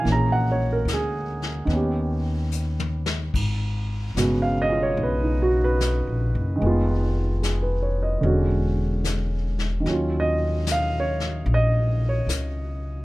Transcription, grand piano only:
0.01 1.66 E3 soft
0.01 1.68 A#3 soft
0.09 1.70 C#4 soft
0.09 0.92 G#4 soft
0.09 0.35 A#5 medium
0.32 0.59 F#5 medium
0.52 0.68 C#5 medium
0.73 0.85 A#4 medium
0.93 1.67 G#4 medium
1.65 3.31 D#3 soft
1.65 3.33 B3 soft
1.72 3.35 C#4 soft
1.72 3.37 G4 soft
4.16 6.61 C#3 soft
4.16 6.57 G#3 soft
4.16 6.61 B3 soft
4.16 5.41 F#4 soft
4.42 4.70 F5 medium
4.62 4.79 D#5 medium
4.69 6.60 C#4 soft
4.69 6.62 F4 soft
4.83 4.96 C#5 medium
5.03 5.27 B4 medium
5.24 5.51 D#4 soft
5.42 5.60 F#4 medium
5.64 6.83 B4 medium
6.56 8.21 D#3 soft
6.56 8.21 G#3 soft
6.63 8.24 B3 soft
6.63 8.26 F4 medium
7.42 7.81 G#4 soft
7.62 7.97 B4 soft
7.83 8.07 C#5 soft
8.03 8.31 D#5 soft
8.21 9.84 D3 soft
8.21 9.85 G#3 soft
8.21 9.85 C#4 soft
8.26 9.86 F#4 medium
9.80 13.04 D#3 soft
9.80 13.04 F#3 soft
9.88 13.04 C#4 soft
9.88 13.04 F4 soft
10.20 10.66 D#5 medium
10.72 10.95 F5 medium
11.00 11.46 C#5 medium
11.54 12.01 D#5 medium
12.09 13.04 C#5 medium

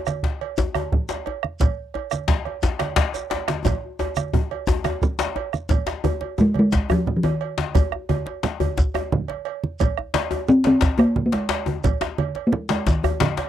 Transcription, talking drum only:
6.41 6.48 G#3 loud
6.59 6.89 G#3 loud
6.92 7.16 F3 loud
7.16 7.25 F3 medium
7.24 7.62 D#3 medium
10.49 10.64 C4 loud
10.67 10.98 C4 loud
10.99 11.26 A#3 loud
11.26 11.35 A#3 medium
11.34 11.72 G#3 medium
12.47 12.54 A#3 medium
12.52 12.69 G#3 medium
12.70 12.85 G#3 medium
12.88 13.48 D#3 medium

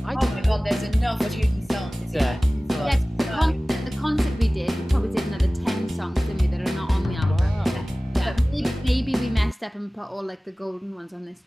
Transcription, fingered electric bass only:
0.00 0.36 C2 medium
0.44 0.67 G#1 medium
0.71 0.90 C2 medium
0.94 1.17 A#1 medium
1.21 1.40 G#1 medium
1.42 1.66 A#1 medium
1.70 1.89 C2 medium
1.93 2.35 A#1 medium
2.42 2.66 D2 medium
2.70 2.89 C2 medium
2.93 3.35 A#1 medium
3.41 3.65 D#2 medium
3.69 3.88 C2 medium
3.91 4.33 C#2 medium
4.41 4.65 D#2 medium
4.68 4.87 F2 medium
4.91 5.14 G2 medium
5.18 5.37 D#2 medium
5.40 5.63 F2 medium
5.67 5.86 G2 medium
5.89 6.13 F2 medium
6.17 6.36 D#2 medium
6.40 6.63 C#2 loud
6.67 6.86 D#2 medium
6.89 7.13 F2 medium
7.17 7.35 G1 medium
7.39 7.62 G#1 medium
7.66 7.85 A#1 medium
7.88 8.31 C2 medium
8.38 8.61 G#1 medium
8.66 8.84 G1 medium
8.87 9.11 A#1 medium
9.15 9.34 C#2 medium
9.37 9.52 D#2 medium

